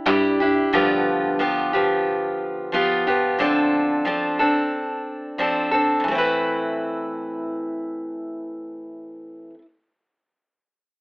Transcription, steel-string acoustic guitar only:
0.06 G3 D4 E4 G4
0.40 D4 E4 G4
0.73 G2 D3 F3 B3 F4 G4
1.39 F3 B3 F4 G4
1.73 F3 B3 F4 G4
2.72 F3 B3 F4 G4
3.07 F3 B3 F4 G4
3.38 D3 F3 C4 D4 A4
4.05 F3 C4 D4 A4
4.39 C4 D4 A4
5.38 F3 C4 D4 A4
5.71 C4 D4 A4
6.00 A2
6.04 E3
6.08 A3 C4
6.15 E4 B4

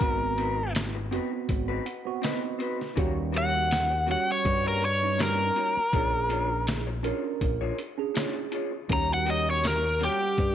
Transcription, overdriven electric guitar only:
Already playing: A#4
3.38 F#5
4.11 F#5
4.32 C#5
4.68 A#4
4.85 C#5
5.23 A#4
8.93 A#5
9.14 F#5
9.30 D#5
9.50 C#5
9.67 A#4
10.04 G4

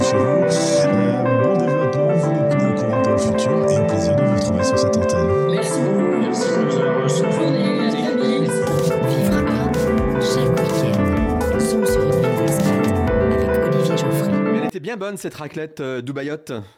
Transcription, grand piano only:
0.01 C5
0.14 G4
0.42 B4
0.56 E4
0.84 D4
0.98 B4
1.25 C5
1.40 G4
1.67 C5
1.81 G4
2.09 A4
2.23 E4
2.51 D4
2.65 A4
2.93 C5
3.06 G4
3.34 C5
3.48 G4
3.76 A4
3.90 E4
4.17 D4
4.32 A4
4.59 C5
4.73 G4
5.01 C5
5.15 G4
5.29 G4
5.57 A4
5.71 E4
5.99 D4
6.13 A4
6.41 B4
6.54 G4
6.82 B4
6.96 G4
7.24 A4
7.37 E4
7.65 D4
7.79 A4
8.07 B4
8.20 G4
8.48 B4
8.62 G4
8.90 A4
9.04 E4
9.32 D4
9.46 A4
9.73 B4
9.87 G4
10.15 B4
10.29 G4
10.57 A4
10.71 E4
10.98 D4
11.13 A4
11.40 B4
11.54 G4
11.82 B4
11.96 G4
12.24 A4
12.37 E4
12.65 D4
12.79 A4
13.07 B4
13.21 G4
13.49 B4
13.63 G4
13.90 A4
14.04 E4
14.32 D4
14.46 A4

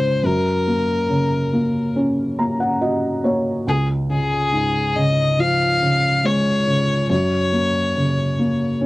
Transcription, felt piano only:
Already playing: C#2 C#3 F3 G#3
0.23 F#2
0.67 A#3
1.10 C#3
1.53 A#3
1.96 C#4
2.39 A#3 A#5
2.60 F#5
2.81 F#4 D#5
3.24 A#3 C#5
3.67 C#2
4.10 C#3
4.52 G#2
4.96 C#3
5.39 F3
5.82 C#3
6.24 G#3
6.67 C#3
7.10 F#2
7.53 A#3
7.96 C#3
8.39 A#3
8.81 C#4

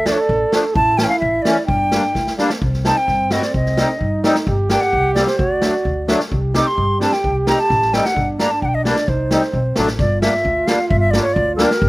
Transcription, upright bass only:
Already playing: D2
0.29 A1
0.76 A1
1.22 A1
1.68 G1
2.15 D2
2.62 C2
3.08 G2
3.54 C2
4.01 G2
4.47 G1
4.93 C2
5.39 D2
5.85 D2
6.32 C2
6.78 G2
7.24 C2
7.70 A1
8.16 G1
8.62 B1
9.08 C2
9.53 B1
9.77 A1
9.99 G1
10.45 D2
10.91 G1
11.36 D2
11.82 G1

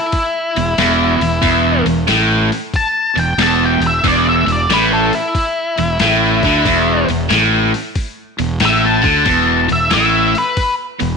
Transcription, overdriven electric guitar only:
0.57 E2
0.78 E2
1.22 E2
1.42 E2
1.86 E2
2.08 A2
3.16 E2
3.38 E2
3.82 E2
4.04 E2
4.46 E2
4.70 A2
5.78 E2
6.01 A2
6.45 D3
6.66 E2
7.10 E2
7.29 A2
8.38 E2
8.61 A2
9.03 D3
9.25 E2
9.69 E2
9.91 A2
11.00 E2

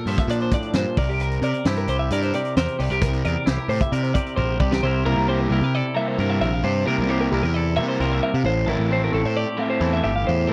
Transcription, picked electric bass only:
0.06 G2
0.28 A#2
0.74 G2
0.97 C2
1.42 C3
1.65 G2
1.88 C2
2.11 G2
2.57 E2
2.80 C2
2.91 C2
3.02 C2
3.25 E2
3.47 C2
3.68 A2
3.92 C3
4.37 A#1
4.60 C2
4.83 C2
5.06 C2
5.17 C2
5.50 C2
5.61 C3
6.18 G2
6.41 A#1
6.63 G2
6.87 C3
6.98 C2
7.32 C2
7.44 E2
7.77 C3
8.00 C2
8.34 C3
8.44 A1
8.67 A1
8.79 A1
9.13 A1
9.25 A2
9.81 E2
10.04 G1
10.28 E2

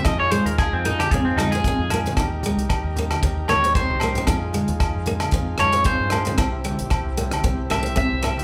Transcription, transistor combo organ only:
0.06 D#4 F4 G#4
2.18 G4 A#4
4.28 F4 G#4
6.39 C4 E4 G4

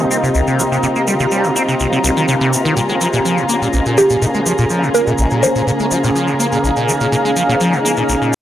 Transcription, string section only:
Already playing: C3 A#3 D#4 F4
2.77 C#3 A#3 G#4
6.64 D#4

